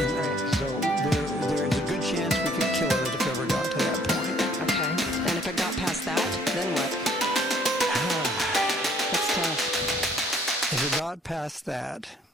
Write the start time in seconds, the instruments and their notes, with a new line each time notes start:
Already playing: ambient pad G2 G3 B3 E4 D5, grand piano B3 D4 G4 B4, mandolin B4, riser
0.08 shaker
0.23 shaker
0.38 shaker
0.53 kick, snare, shaker
0.68 shaker
0.82 mandolin G4, shaker
0.97 shaker
1.12 kick, snare, shaker
1.27 shaker
1.41 grand piano B3 D4 G4 B4, shaker
1.57 shaker
1.71 grand piano B3 D4 G4 B4, kick, snare, shaker
1.86 shaker
2.01 shaker
2.16 grand piano B3 D4 G4 A4, shaker
2.31 ambient pad A2 A3 C4 A4, grand piano C4 E4 A4 B4, mandolin E5, kick, snare, closed hi-hat, tambourine, shaker
2.46 mandolin D5, closed hi-hat, shaker
2.60 mandolin E5, snare, tambourine, shaker
2.75 closed hi-hat, shaker
2.90 mandolin C5, kick, snare, closed hi-hat, tambourine, shaker
3.05 mandolin D5, closed hi-hat, shaker
3.20 mandolin C5, snare, tambourine, shaker
3.35 closed hi-hat, shaker
3.50 mandolin C5, kick, snare, closed hi-hat, tambourine, shaker
3.64 closed hi-hat, shaker
3.79 grand piano C4 E4 A4 B4, snare, tambourine, shaker
3.94 closed hi-hat, shaker
4.09 grand piano C4 E4 A4 B4, mandolin F5, kick, snare, closed hi-hat, tambourine, shaker
4.24 closed hi-hat, shaker
4.38 ambient pad F2 F3 A4 C5, grand piano C4 F4 A4 C5, snare, tambourine, shaker
4.54 closed hi-hat, shaker
4.69 mandolin F5, kick, snare, closed hi-hat, shaker
4.83 closed hi-hat, shaker
4.98 snare, open hi-hat, tambourine, shaker
5.13 closed hi-hat, shaker
5.28 kick, snare, closed hi-hat, tambourine, shaker
5.43 closed hi-hat, shaker
5.58 snare, open hi-hat, tambourine, shaker
5.72 closed hi-hat, shaker
5.87 kick, snare, closed hi-hat, tambourine, shaker
6.02 closed hi-hat, shaker
6.17 grand piano C4 F4 A4 C5, snare, open hi-hat, tambourine, shaker
6.32 closed hi-hat, shaker
6.46 grand piano C4 F4 A4 D5 F5, kick, snare, closed hi-hat, tambourine, shaker
6.61 grand piano A5, closed hi-hat, shaker
6.76 snare, open hi-hat, tambourine, shaker
6.91 grand piano C4 F4 A4 C5, closed hi-hat, shaker
7.06 ambient pad G2 D3 B3 G4 D5, grand piano B3 D4 G4 B4, mandolin A4, kick, snare, closed hi-hat, tambourine, shaker
7.21 mandolin B4, snare, closed hi-hat, shaker
7.36 mandolin C5, snare, open hi-hat, tambourine, shaker
7.51 snare, closed hi-hat, shaker
7.65 mandolin C5, kick, snare, closed hi-hat, tambourine, shaker
7.80 mandolin B4, snare, closed hi-hat, shaker
7.95 snare, open hi-hat, tambourine, shaker
8.10 snare, closed hi-hat, shaker
8.25 mandolin A4, kick, snare, closed hi-hat, tambourine, shaker
8.40 snare, closed hi-hat, shaker
8.55 grand piano B3 D4 G4 B4, mandolin G4, snare, open hi-hat, tambourine, shaker
8.69 snare, closed hi-hat, shaker
8.84 grand piano B3 D4 G4 A4, kick, snare, closed hi-hat, tambourine, shaker
8.99 snare, closed hi-hat, shaker
9.14 mandolin G#4, snare, open hi-hat, tambourine, shaker
9.29 grand piano B3 D4 G4 A4, snare, closed hi-hat, shaker
9.44 ambient pad E2 E3 G#4 B4, grand piano B3 E4 G#4 B4, kick, snare, closed hi-hat, shaker
9.59 snare, closed hi-hat, shaker
9.73 snare, open hi-hat, tambourine, shaker
9.88 snare, closed hi-hat, shaker
10.03 kick, snare, closed hi-hat, tambourine, shaker
10.18 snare, closed hi-hat, shaker
10.33 snare, open hi-hat, tambourine, shaker
10.47 snare, closed hi-hat, shaker
10.62 kick, snare, closed hi-hat, tambourine, shaker
10.77 snare, closed hi-hat, shaker
10.92 grand piano B3 E4 G#4 B4, snare, open hi-hat, tambourine, shaker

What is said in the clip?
And Right. so there there is a good chance we could kill it if it ever got to that point. Okay. And if it got past that, then what? That's tough. If it got past that,